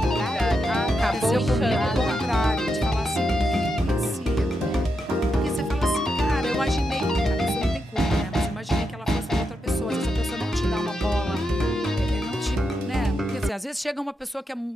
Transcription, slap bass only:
X:1
M:4/4
L:1/16
Q:"Swing 16ths" 1/4=124
K:Fm
V:1 name="Slap bass" clef=bass
B,,2 F,, z F,,3 F,, z2 A,,2 G,,2 F,,2 | F,, z F,,2 E,3 E,,3 F,,2 z F,, z F,, | B,,2 F,, z F,,3 F,, z2 F,, z F,,2 z2 | F,, z F,,2 E,3 E,,3 F,,2 z F,, z F,, |
z2 F,, F,, z F,, z2 F,, z2 F,, z F,, z2 | F,, z F,2 z2 A,,2 F,4- F, F,,2 E,, | A,, z A,,2 z2 _C,2 G,,4- G,, G,,2 G, |]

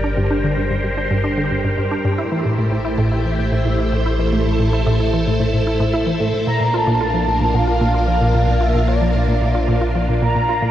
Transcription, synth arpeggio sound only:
X:1
M:4/4
L:1/16
Q:1/4=112
K:Aphr
V:1 name="Synth arpeggio sound" clef=bass
D G,, D D, G,, G,, G,, D G,, D D, G,, G,, G,, D G,, | E E, A,, A,, A,, E A,, E E, A,, A,, A,, E A,, E E, | A,, A,, A,, E A,, E E, A,, A,, A,, E A,, E E, A,, A,, | B,, B,, F B,, F F, B,, B,, B,, F B,, F F, B,, B,, B,, |
F B,, F F, B,, B,, B,, F B,, F F, B,, B,, B,, F B,, |]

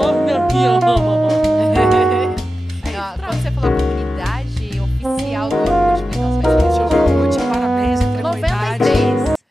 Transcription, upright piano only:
X:1
M:4/4
L:1/8
Q:"Swing" 1/4=128
K:Dbmix
V:1 name="Upright piano"
[E,A,DG]2 z4 z [G,B,EA]- | [G,B,EA]2 z4 z [E,A,DG]- | [E,A,DG]2 z4 z [E,A,DG]- | [E,A,DG]2 z [G,CFB]2 [E,A,DF]3 |
z4 z [E,A,DG]3 |]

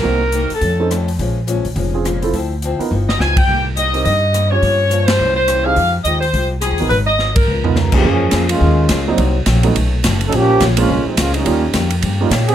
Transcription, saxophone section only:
X:1
M:4/4
L:1/8
Q:"Swing" 1/4=210
K:Cphr
V:1 name="Saxophone section"
B3 =A3 z2 | z8 | z4 z ^d a g- | g z e2 e3 d- |
d3 c2 c2 f- | f z e c2 z A2 | _c e2 B3 z2 | z8 |
z8 | z8 | z8 |]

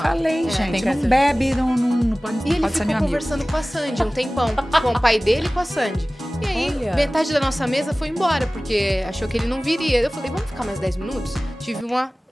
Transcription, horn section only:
X:1
M:4/4
L:1/16
Q:"Swing 16ths" 1/4=122
K:E
V:1 name="Horn section"
z4 F z8 E E z | z16 | z4 F z F z6 z G2 | z16 |
z4 F z8 E E z | z16 |]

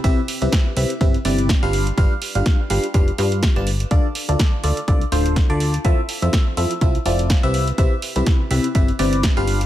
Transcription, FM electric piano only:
X:1
M:4/4
L:1/16
Q:"Swing 16ths" 1/4=124
K:C
V:1 name="FM electric piano"
[C,CEGBe] z2 [C,CEGBe]2 z [C,CEGBe] z [C,CEGBe] z [C,CEGBd]2 z [G,DFGBf]2 z | [G,DFGBf] z2 [G,DFGBf]2 z [G,DFGBf] z [G,DFGBf] z [G,DFGBf]2 z [G,DFGBa] z2 | [D,FAd] z2 [D,FAd]2 z [D,FAd] z [D,FAd] z [D,FAc]2 z [D,FAd]2 z | [F,CEFAe] z2 [F,CEFAe]2 z [F,CEFAe] z [F,CEFAe] z [F,CEFAd]2 z [C,CEGBe]2 z |
[C,CEGBe] z2 [C,CEGBe]2 z [C,CEGBe] z [C,CEGBe] z [C,CEGBd]2 z [G,DFGBf]2 z |]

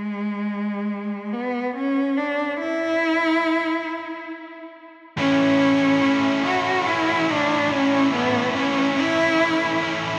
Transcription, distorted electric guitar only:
X:1
M:6/8
L:1/8
Q:3/8=47
K:A
V:1 name="Distorted electric guitar"
z6 | z6 | [A,,E,A,CE] [A,CE] [E,A,CE] [A,CE] [E,A,CE] [A,CE] | [A,,E,A,CE] [A,CE] [E,A,CE] [A,CE] [E,A,CE] [A,CE] |]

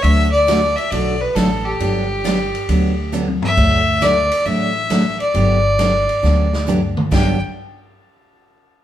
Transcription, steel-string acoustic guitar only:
X:1
M:4/4
L:1/8
Q:"Swing" 1/4=135
K:G
V:1 name="Steel-string acoustic guitar"
[D,F,A,DF] z [D,F,A,DF] z [D,F,A,DF] z [D,F,A,DF] z | [D,F,B,DG] z [D,F,B,DG] z [D,F,B,DG] z [D,F,B,DG] z | [D,F,A,DF] z [D,F,A,DF] z [D,F,A,DF] z [D,F,A,DF] z | [D,F,B,DG] z [D,F,B,DG] z [D,F,B,DG] z [D,F,B,DG] z |
[G,,D,F,B,DG] z6 z |]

